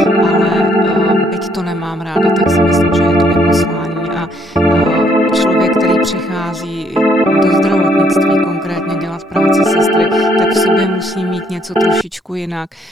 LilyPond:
\new Staff \with { instrumentName = "Tonewheel organ" } { \time 4/4 \key e \phrygian \tempo 4 = 100 <g a f'>8. <g a f'>8. <g a f'>8 r4. <g a f'>8 | <f, a d' f'>8. <f, a d' f'>8. <f, a d' f'>8 r4. <f, a d' f'>8 | <a c' e'>8. <a c' e'>8. <a c' e'>8 r4. <a c' e'>8 | <g d' e'>8. <g d' e'>8. <g d' e'>8 r4. <g d' e'>8 |
<a f' g'>8. <a f' g'>8. <a f' g'>8 r4. <a f' g'>8 | }